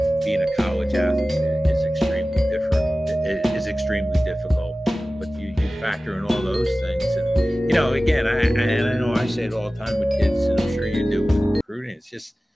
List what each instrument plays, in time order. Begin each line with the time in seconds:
Already playing: upright bass D#2, vibraphone C#5
0.21 closed hi-hat, shaker
0.46 vibraphone C5, muted upright bass stroke
0.58 upright bass C#2, snare, closed hi-hat
0.93 tine electric piano A#3 C#4 F4 F#4, vibraphone D#5, shaker
1.18 vibraphone C5
1.29 upright bass D#2, vibraphone C#5, closed hi-hat
1.65 kick, shaker
2.01 upright bass D2, snare, closed hi-hat
2.33 vibraphone C5, kick, shaker
2.38 vibraphone C#5
2.72 upright bass D#2, vibraphone D#5, kick, closed hi-hat
3.07 closed hi-hat, shaker
3.32 muted upright bass stroke
3.44 upright bass C#2, snare, closed hi-hat
3.79 shaker
4.14 upright bass A#1, kick, closed hi-hat
4.50 kick, shaker
4.86 upright bass D2, snare, closed hi-hat
5.22 shaker
5.57 upright bass D#2, kick, crash
5.92 shaker
6.29 upright bass C2, vibraphone F#4, snare, closed hi-hat
6.54 vibraphone A#4
6.64 vibraphone C5, shaker
7.00 upright bass A#1, vibraphone C#5, closed hi-hat
7.35 tine electric piano A#3 C#4 F4 F#4, vibraphone A#4, kick, shaker
7.72 upright bass G1, snare, closed hi-hat
8.07 kick, shaker
8.42 upright bass G#1, tine electric piano A#3 B3 D#4 F4, vibraphone B4, kick, closed hi-hat
8.50 tine electric piano F#4
8.69 vibraphone G#4
8.78 vibraphone F#4, shaker
9.15 upright bass A#1, snare, closed hi-hat
9.51 shaker
9.86 upright bass C#2, vibraphone C#5, closed hi-hat
10.11 vibraphone D5
10.21 tine electric piano G#3 B3 D4 F4, vibraphone C#5, kick, shaker
10.58 upright bass F1, vibraphone B4, snare, closed hi-hat
10.82 vibraphone A4
10.93 tine electric piano G#3 A#3 C#4 D#4, vibraphone G#4, shaker
11.28 upright bass F#1, tine electric piano G#3 A#3 C#4 D#4, kick, closed hi-hat
11.55 vibraphone A#4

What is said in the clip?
being a college athlete is extremely different, is extremely difficult but you you factor in all those things and you know again I, I and i know i say it all the time with kids and i'm sure you do when recruiting it's just